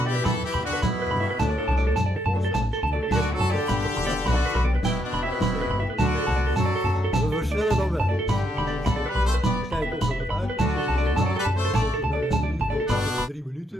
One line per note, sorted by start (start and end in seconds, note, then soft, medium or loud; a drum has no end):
0.00 0.19 B2 medium
0.00 0.16 B3 medium
0.05 0.26 E3 medium
0.05 0.17 D4 medium
0.05 0.24 E4 medium
0.05 0.25 G4 medium
0.05 0.18 G4 medium
0.05 0.13 D5 medium
0.15 0.22 B4 medium
0.22 0.40 E2 medium
0.22 0.35 E3 medium
0.22 0.45 E3 medium
0.22 0.35 B3 medium
0.22 0.36 E4 medium
0.22 0.44 E4 medium
0.22 0.36 G4 medium
0.22 0.44 A4 loud
0.22 0.32 B5 medium
0.22 high conga medium
0.22 shekere medium
0.44 0.62 E3 medium
0.44 0.62 E4 medium
0.44 0.62 G4 medium
0.44 shekere soft
0.54 0.69 E2 medium
0.54 0.60 B5 medium
0.54 low conga medium
0.61 0.82 D3 medium
0.61 0.74 E3 medium
0.61 0.74 B3 medium
0.61 0.81 D4 medium
0.61 0.75 E4 medium
0.61 0.81 F#4 medium
0.61 0.75 G4 medium
0.61 muted clean electric guitar stroke medium
0.73 0.80 B4 medium
0.82 1.05 E2 loud
0.82 1.45 B2 medium
0.82 1.36 B3 medium
0.82 1.36 E4 medium
0.82 0.89 B5 medium
0.82 high conga medium
0.82 shekere medium
1.02 1.08 B4 medium
1.11 1.26 G2 medium
1.11 1.18 B5 medium
1.11 low conga medium
1.19 1.31 E3 medium
1.19 1.32 B3 medium
1.19 1.32 E4 medium
1.19 1.33 G4 medium
1.19 1.27 E5 medium
1.19 low conga soft
1.30 1.37 B4 medium
1.38 1.54 D2 loud
1.38 1.50 F#3 medium
1.38 1.51 A3 medium
1.38 1.97 A3 medium
1.38 1.51 D4 medium
1.38 1.98 D4 medium
1.38 1.51 F#4 medium
1.38 1.46 A5 loud
1.38 high conga medium
1.38 shekere medium
1.43 1.99 A2 medium
1.49 1.56 D5 medium
1.58 1.65 A4 medium
1.68 1.97 C2 medium
1.68 1.75 A5 medium
1.68 low conga medium
1.76 1.88 F#3 medium
1.76 1.89 A3 medium
1.76 1.90 D4 medium
1.76 1.90 F#4 medium
1.76 1.84 D5 medium
1.76 shekere soft
1.87 1.94 A4 medium
1.96 2.12 F#2 medium
1.96 2.03 A5 medium
1.96 high conga medium
1.96 shekere medium
2.06 2.13 D5 medium
2.16 2.23 A4 medium
2.25 2.48 F#2 medium
2.25 2.32 A5 medium
2.25 low conga medium
2.33 2.46 F#3 medium
2.33 2.46 A3 medium
2.33 2.47 D4 medium
2.33 2.47 F#4 medium
2.45 2.51 A4 medium
2.54 2.69 A1 medium
2.54 2.61 A5 medium
2.54 high conga medium
2.54 shekere medium
2.73 2.80 A4 medium
2.73 shekere soft
2.83 2.98 D2 medium
2.83 2.90 A5 medium
2.83 low conga medium
2.91 3.04 F#3 medium
2.91 3.04 A3 medium
2.91 3.05 F#4 medium
2.91 2.99 D5 medium
3.03 3.09 A4 medium
3.11 3.33 D2 loud
3.11 3.35 D3 medium
3.11 3.30 D4 medium
3.11 3.30 F#4 medium
3.11 3.19 A5 medium
3.11 high conga medium
3.11 shekere medium
3.22 3.29 D5 medium
3.33 3.54 F#3 medium
3.33 3.51 F#4 medium
3.33 3.51 A4 loud
3.39 3.55 F#2 medium
3.39 3.47 A5 medium
3.39 low conga medium
3.49 4.27 D3 medium
3.49 3.61 F#3 medium
3.49 3.62 A3 medium
3.49 3.62 D4 medium
3.49 4.26 D4 medium
3.49 3.63 F#4 medium
3.49 4.27 G4 loud
3.49 3.56 D5 medium
3.49 low conga soft
3.58 3.65 A4 medium
3.68 3.84 G1 loud
3.68 3.80 B3 medium
3.68 3.81 D4 medium
3.68 3.81 G4 medium
3.68 3.75 B5 medium
3.68 high conga loud
3.68 shekere medium
3.79 shekere soft
3.97 4.26 E1 medium
3.97 muted clean electric guitar stroke medium
3.97 low conga medium
4.07 4.19 B3 medium
4.07 4.19 D4 medium
4.07 4.20 G4 medium
4.07 4.14 D5 medium
4.07 shekere soft
4.26 4.41 B1 medium
4.26 4.65 D3 medium
4.26 4.66 D4 medium
4.26 4.65 F#4 loud
4.26 4.33 B5 medium
4.26 high conga loud
4.26 shekere medium
4.35 4.42 D5 medium
4.46 4.52 B4 medium
4.55 4.77 B1 medium
4.55 4.62 B5 medium
4.55 low conga medium
4.63 4.76 B3 medium
4.63 4.77 D4 medium
4.63 4.77 G4 medium
4.63 4.71 D5 medium
4.75 4.82 B4 medium
4.83 4.98 E1 loud
4.83 5.03 B2 medium
4.83 4.96 E3 medium
4.83 4.96 B3 medium
4.83 5.02 B3 medium
4.83 5.02 E4 medium
4.83 4.96 E4 medium
4.83 4.96 G4 medium
4.83 4.91 G5 medium
4.83 high conga medium
4.83 shekere loud
5.03 5.25 B2 medium
5.03 5.21 B3 medium
5.03 5.21 D4 medium
5.03 shekere soft
5.13 5.28 E1 medium
5.13 5.20 B5 medium
5.13 low conga medium
5.22 5.81 B2 medium
5.22 5.34 E3 medium
5.22 5.34 B3 medium
5.22 5.81 C4 medium
5.22 5.80 E4 loud
5.22 5.35 E4 medium
5.22 5.35 G4 medium
5.22 5.29 E5 medium
5.33 5.39 B4 medium
5.41 5.63 E1 loud
5.41 5.49 B5 medium
5.41 high conga loud
5.41 shekere loud
5.61 5.68 B4 medium
5.69 5.85 G1 medium
5.69 5.77 B5 medium
5.69 low conga medium
5.80 5.92 E3 medium
5.80 5.92 B3 medium
5.80 5.93 E4 medium
5.80 5.93 G4 medium
5.80 5.86 E5 medium
5.90 5.96 B4 medium
5.98 6.14 D2 loud
5.98 6.53 D3 medium
5.98 6.10 A3 medium
5.98 6.53 D4 medium
5.98 6.11 D4 medium
5.98 6.52 F#4 loud
5.98 6.11 F#4 medium
5.98 6.05 A5 loud
5.98 high conga medium
5.98 shekere medium
6.08 6.15 D5 medium
6.18 6.25 A4 medium
6.18 low conga soft
6.27 6.57 C2 medium
6.27 6.34 A5 medium
6.27 low conga medium
6.27 shekere soft
6.36 6.48 A3 medium
6.36 6.49 D4 medium
6.36 6.50 F#4 medium
6.36 6.43 D5 medium
6.47 6.54 A4 medium
6.47 low conga soft
6.56 6.71 F#2 medium
6.56 7.11 F#3 medium
6.56 7.10 F#4 medium
6.56 7.10 A4 medium
6.56 6.63 A5 medium
6.56 high conga medium
6.56 shekere medium
6.66 6.72 D5 medium
6.75 6.82 A4 medium
6.84 7.07 F#2 medium
6.84 6.92 A5 medium
6.84 low conga medium
6.84 shekere soft
6.92 7.05 A3 medium
6.92 7.06 D4 medium
6.92 7.07 F#4 medium
6.92 low conga soft
6.92 shekere soft
7.04 7.11 A4 medium
7.13 7.28 A1 medium
7.13 7.20 A5 medium
7.13 high conga medium
7.13 low conga soft
7.13 shekere loud
7.32 7.39 A4 medium
7.32 low conga soft
7.42 7.57 D2 medium
7.42 low conga medium
7.50 7.63 A3 medium
7.50 7.64 D4 medium
7.50 7.64 F#4 medium
7.50 7.58 D5 medium
7.61 7.68 A4 medium
7.61 shekere soft
7.70 7.94 D2 loud
7.70 7.78 A5 medium
7.70 high conga medium
7.70 low conga soft
7.70 shekere loud
7.80 7.87 D5 medium
7.80 low conga soft
8.00 8.15 F#2 medium
8.00 8.06 A5 medium
8.00 low conga medium
8.08 8.20 A3 medium
8.08 8.21 D4 medium
8.08 8.22 F#4 medium
8.08 8.16 D5 medium
8.19 8.26 A4 medium
8.19 low conga soft
8.27 8.43 G1 loud
8.27 8.90 D3 medium
8.27 8.41 D4 medium
8.27 8.83 D4 medium
8.27 8.83 G4 medium
8.27 8.41 G4 medium
8.27 8.36 B5 medium
8.27 muted steel-string acoustic guitar stroke medium
8.27 high conga medium
8.27 shekere medium
8.38 shekere soft
8.58 8.87 E1 medium
8.58 8.65 B5 medium
8.58 low conga medium
8.67 8.79 B3 medium
8.67 8.80 D4 medium
8.67 8.81 G4 medium
8.67 8.74 D5 medium
8.67 shekere soft
8.86 9.02 B1 medium
8.86 9.10 D3 medium
8.86 9.06 D4 medium
8.86 9.07 A4 medium
8.86 8.93 B5 medium
8.86 high conga medium
8.86 shekere medium
8.96 9.03 D5 medium
9.06 9.26 G3 medium
9.06 9.26 G4 medium
9.06 9.12 B4 medium
9.06 9.26 B4 medium
9.15 9.37 B1 medium
9.15 9.22 B5 medium
9.15 low conga medium
9.25 9.36 A3 medium
9.25 9.36 B3 medium
9.25 9.37 D4 medium
9.25 9.38 G4 medium
9.25 9.34 A4 medium
9.25 9.35 C5 medium
9.34 9.41 B4 medium
9.43 9.59 E1 medium
9.43 9.55 E3 medium
9.43 9.55 B3 medium
9.43 9.63 B3 medium
9.43 9.56 E4 medium
9.43 9.56 G4 medium
9.43 9.62 B4 medium
9.43 9.62 D5 medium
9.43 9.50 B5 medium
9.43 high conga medium
9.43 shekere loud
9.64 shekere soft
9.72 9.87 E1 medium
9.72 9.79 B5 medium
9.72 low conga medium
9.82 9.94 E3 medium
9.82 9.94 B3 medium
9.82 9.95 E4 medium
9.82 9.95 G4 medium
9.82 9.89 E5 medium
9.92 9.98 B4 medium
10.01 10.24 E1 loud
10.01 10.08 B5 medium
10.01 high conga medium
10.01 shekere loud
10.11 10.17 E5 medium
10.20 10.27 B4 medium
10.30 10.45 G1 medium
10.30 10.37 B5 medium
10.40 10.51 E3 medium
10.40 10.52 B3 medium
10.40 10.53 G4 medium
10.40 low conga soft
10.50 10.56 B4 medium
10.58 10.74 D2 loud
10.58 10.70 F#3 medium
10.58 10.70 A3 medium
10.58 10.71 D4 medium
10.58 11.13 D4 medium
10.58 11.13 F#4 medium
10.58 10.71 A4 medium
10.58 10.65 A5 medium
10.58 high conga loud
10.58 shekere loud
10.63 11.22 D3 medium
10.69 10.75 D5 medium
10.69 shekere soft
10.78 10.85 A4 medium
10.88 11.17 C2 medium
10.88 10.95 A5 medium
10.97 11.09 F#3 medium
10.97 11.09 A3 medium
10.97 11.10 D4 medium
10.97 11.11 A4 medium
10.97 11.04 D5 medium
10.97 shekere soft
11.07 11.13 A4 medium
11.16 11.31 F#2 loud
11.16 11.36 F#4 medium
11.16 11.37 A4 medium
11.16 11.23 A5 medium
11.16 high conga medium
11.16 shekere loud
11.21 11.38 F#3 medium
11.26 11.33 D5 medium
11.36 11.47 G3 medium
11.36 11.45 G4 medium
11.36 11.42 A4 medium
11.36 11.47 B4 medium
11.45 11.68 F#2 medium
11.45 11.52 A5 medium
11.45 low conga medium
11.54 11.66 F#3 medium
11.54 11.67 A3 medium
11.54 11.67 D4 medium
11.54 11.72 A4 medium
11.54 11.67 A4 medium
11.54 11.73 C5 loud
11.58 11.77 A3 medium
11.65 11.71 A4 medium
11.73 11.89 A1 medium
11.73 11.93 A4 medium
11.73 11.93 D5 loud
11.73 11.81 A5 medium
11.73 high conga medium
11.73 shekere loud
11.77 11.95 A3 medium
11.94 12.00 A4 medium
11.94 shekere soft
12.02 12.17 D2 medium
12.02 12.10 A5 medium
12.02 low conga medium
12.12 12.23 F#3 medium
12.12 12.24 A3 medium
12.12 12.24 D4 medium
12.12 12.25 A4 medium
12.12 12.19 D5 medium
12.23 12.29 A4 medium
12.31 12.53 D2 loud
12.31 12.39 A5 medium
12.31 high conga medium
12.31 shekere loud
12.43 12.49 D5 medium
12.60 12.75 G#1 medium
12.60 12.67 A5 medium
12.60 low conga medium
12.68 12.81 F#3 medium
12.68 12.81 A3 medium
12.68 12.82 D4 medium
12.68 12.82 A4 medium
12.68 12.77 D5 medium
12.68 low conga soft
12.80 12.86 A4 medium
12.88 13.04 G1 loud
12.88 13.29 B2 medium
12.88 13.29 B3 medium
12.88 13.00 B3 medium
12.88 13.29 D4 loud
12.88 13.01 D4 medium
12.88 13.02 G4 medium
12.88 12.96 B5 medium
12.88 high conga medium
12.88 shekere medium
13.17 13.29 E1 medium
13.17 13.25 B5 medium
13.17 low conga medium
13.25 13.29 B3 medium